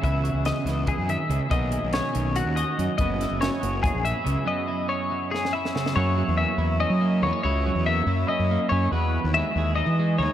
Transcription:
<<
  \new Staff \with { instrumentName = "Clean electric guitar" } { \time 7/8 \key fis \mixolydian \tempo 4 = 142 e''4 dis''4 gis'8 e''4 | dis''4 cis''4 fis'8 dis''4 | dis''4 cis''4 gis'8 e''4 | dis''4 cis''4 gis'8 e''4 |
cis''4 e''4 dis''4 cis''8 | cis''4 e''4 dis''4 cis''8 | b'4 e''4 dis''4 cis''8 | }
  \new Staff \with { instrumentName = "Clean electric guitar" } { \time 7/8 \key fis \mixolydian << { <e b e'>8 fis'2. | <dis ais cis' fis'>8 gis'8 cis'4. fis'4 | b8 e'8 cis'4. e'4 | b8 e'8 cis'4. e'4 |
<fis ais cis' e'>4 ais8 e'8 cis'8 ais8 b16 cis'16 | e'4 ais8 e'8 cis'8 ais8 cis'8 | fis'4 gis8 gis'8 dis'8 gis8 dis'8 | } \\ { cis4. e8 e8 dis8 cis8 | b,4. dis4. fis,8 | fis,4. fis4. cis8 | fis,4. fis4. cis8 |
fis,8 fis2. | fis,8 fis2. | e,2.~ e,8 | } >> }
  \new Staff \with { instrumentName = "Fingered electric bass" } { \clef bass \time 7/8 \key fis \mixolydian cis,8. cis,8 r16 cis,8. fis,8 r16 cis,16 r16 | b,,8. b,,8 r16 b,,8. dis,8 r16 fis,16 r16 | fis,,8. fis,,8 r16 fis,,8. ais,,8 r16 cis,16 r16 | r2. r8 |
fis,8. e,8 r16 e,8. fis8. e,16 r16 | cis,8. e,8. fis,8 r16 fis,8 r16 fis,8 | e,8. dis,8 r16 dis,8. e8. dis,16 r16 | }
  \new DrumStaff \with { instrumentName = "Drums" } \drummode { \time 7/8 <hh bd>8 hh8 <hh sn>8 <hh sn>8 <hh bd>8 hh8 hh8 | <hh bd>8 hh8 <hh sn>8 hh8 hh8 hh8 hh8 | <hh bd>8 <hh sn>8 <hh sn>8 hh8 <hh bd>8 hh8 hh8 | r4 r4 sn16 sn8 sn16 sn16 sn16 |
r4 r4 r4. | r4 r4 r4. | r4 r4 r4. | }
>>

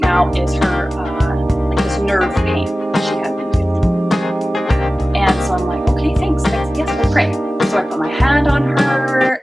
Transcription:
<<
  \new Staff \with { instrumentName = "Tonewheel organ" } { \time 4/4 \key c \minor \tempo 4 = 103 <bes d' ees' g'>1 | <aes c' ees' g'>1 | <bes d' ees' g'>1~ | <bes d' ees' g'>1 | }
  \new Staff \with { instrumentName = "Clean electric guitar" } { \time 4/4 \key c \minor <ees bes c' g'>16 r8. <ees bes c' g'>16 r4. r16 <ees bes c' g'>16 r8 <bes c' g'>16 | <ees aes c' aes'>16 r8. <ees aes c' aes'>16 r4. r16 <ees aes c' aes'>16 r8 <aes c' aes'>16 | <ees bes c' g'>16 r8. <ees bes c' g'>16 r4. r16 <ees bes c' g'>16 r8 <bes c' g'>16 | r4 <ees bes c' g'>16 r4. r16 <ees bes c' g'>16 r8 <bes c' g'>16 | }
  \new Staff \with { instrumentName = "Fingered electric bass" } { \clef bass \time 4/4 \key c \minor c,8 c,4. c,8 c,4. | f,8 r4. f,8 f4. | c,8 c,4. c,8 c,4. | g,8 r4. c,8 c4. | }
  \new DrumStaff \with { instrumentName = "Drums" } \drummode { \time 4/4 <hh bd>8 hh8 <hh sn tamb>8 hh8 <hh bd>8 <hh bd>8 <hh sn tamb>8 hh8 | <hh bd>8 hh8 <hh sn tamb>8 hh8 <hh bd>8 <hh bd>8 <hh sn tamb>8 hh8 | <hh bd>8 hh8 <hh sn tamb>8 hh8 <hh bd>8 <hh bd>8 <hh sn tamb>8 hh16 sn16 | <hh bd>8 hh8 <hh sn tamb>8 hh8 <hh bd>8 <hh bd>8 <hh sn tamb>8 hh16 sn16 | }
>>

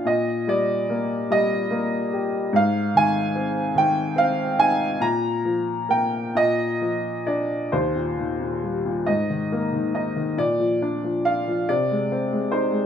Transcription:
<<
  \new Staff \with { instrumentName = "Upright piano" } { \time 6/8 \key ees \major \tempo 4. = 47 ees''8 d''4 ees''4 r8 | f''8 aes''4 g''8 f''8 aes''8 | bes''4 g''8 ees''4 d''8 | c''4. ees''4 ees''8 |
d''4 f''8 d''4 c''8 | }
  \new Staff \with { instrumentName = "Upright piano" } { \clef bass \time 6/8 \key ees \major bes,8 g8 bes8 g8 bes8 g'8 | aes,8 ees8 c'8 ees8 c'8 ees'8 | bes,8 f8 bes8 bes,8 f8 d'8 | ees,16 bes,16 ees16 bes,16 g16 bes,16 aes,16 ees16 bes16 ees16 ees'16 ees16 |
bes,16 f16 d'16 f16 f'16 f16 c16 aes16 c'16 aes16 ees'16 aes16 | }
>>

